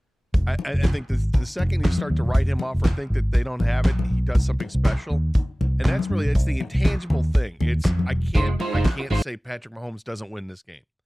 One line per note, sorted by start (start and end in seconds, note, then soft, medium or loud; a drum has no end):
0.34 0.54 F1 medium
0.34 kick loud
0.34 closed hi-hat medium
0.34 muted conga soft
0.59 muted conga medium
0.74 0.93 F1 medium
0.83 kick medium
0.83 snare loud
0.83 clap medium
0.83 closed hi-hat medium
0.83 high conga medium
1.10 1.29 G#1 medium
1.33 kick loud
1.33 closed hi-hat medium
1.33 low conga medium
1.59 1.80 F1 medium
1.59 muted conga soft
1.84 1.96 F2 medium
1.84 kick medium
1.84 snare loud
1.84 clap medium
1.84 closed hi-hat medium
1.84 high conga medium
1.98 high conga medium
2.10 2.21 D#2 medium
2.24 2.33 E1 medium
2.34 2.55 F1 medium
2.34 kick loud
2.34 closed hi-hat medium
2.34 muted conga soft
2.59 muted conga medium
2.74 2.94 F1 medium
2.84 kick medium
2.84 snare loud
2.84 clap medium
2.84 closed hi-hat medium
2.84 high conga medium
3.10 3.30 G#1 medium
3.34 kick loud
3.34 closed hi-hat medium
3.34 muted conga soft
3.60 3.85 G#1 medium
3.60 muted conga medium
3.85 4.05 A#1 medium
3.85 kick loud
3.85 snare loud
3.85 clap medium
3.85 closed hi-hat medium
3.85 high conga medium
3.99 high conga medium
4.10 4.30 B1 medium
4.35 4.55 C2 medium
4.35 kick loud
4.35 closed hi-hat medium
4.35 muted conga medium
4.60 muted conga medium
4.75 4.94 C2 medium
4.85 kick loud
4.85 snare medium
4.85 clap medium
4.85 closed hi-hat medium
4.85 high conga medium
5.10 5.30 D#2 medium
5.34 kick loud
5.34 closed hi-hat medium
5.34 muted conga soft
5.34 low conga medium
5.61 5.80 C2 medium
5.61 muted conga soft
5.85 5.96 C3 medium
5.85 kick loud
5.85 snare loud
5.85 clap medium
5.85 closed hi-hat medium
5.85 high conga medium
5.99 high conga medium
6.10 6.21 G2 medium
6.25 6.36 B1 medium
6.35 6.55 C2 loud
6.35 kick loud
6.35 closed hi-hat medium
6.35 muted conga medium
6.61 muted conga medium
6.75 6.94 C2 medium
6.85 kick medium
6.85 snare loud
6.85 clap medium
6.85 closed hi-hat medium
6.85 high conga medium
7.10 7.30 D#2 medium
7.10 low conga medium
7.34 kick loud
7.34 closed hi-hat medium
7.61 7.80 D#2 medium
7.61 muted conga medium
7.85 8.05 F2 medium
7.85 kick loud
7.85 snare loud
7.85 clap medium
7.85 closed hi-hat medium
7.85 high conga medium
7.99 high conga medium
8.10 8.30 E1 medium
8.35 8.55 F1 medium
8.35 8.53 G#3 medium
8.35 8.49 D#4 medium
8.35 8.49 F4 medium
8.35 8.48 C5 medium
8.35 kick loud
8.35 closed hi-hat medium
8.35 muted conga medium
8.49 muted clean electric guitar stroke soft
8.60 8.74 G#3 medium
8.60 8.74 D#4 medium
8.60 8.73 F4 medium
8.60 8.73 C5 medium
8.60 open hi-hat medium
8.60 muted conga medium
8.74 8.83 F1 medium
8.74 8.84 G#3 soft
8.74 8.85 D#4 medium
8.74 8.85 F4 medium
8.74 8.85 C5 medium
8.84 muted clean electric guitar stroke soft
8.84 kick medium
8.84 snare loud
8.84 clap medium
8.84 closed hi-hat medium
8.84 high conga medium
8.99 muted clean electric guitar stroke soft
9.10 9.22 G#1 medium
9.10 9.22 G#3 medium
9.10 9.22 D#4 medium
9.10 9.22 F4 loud
9.10 9.22 C5 medium
9.10 open hi-hat medium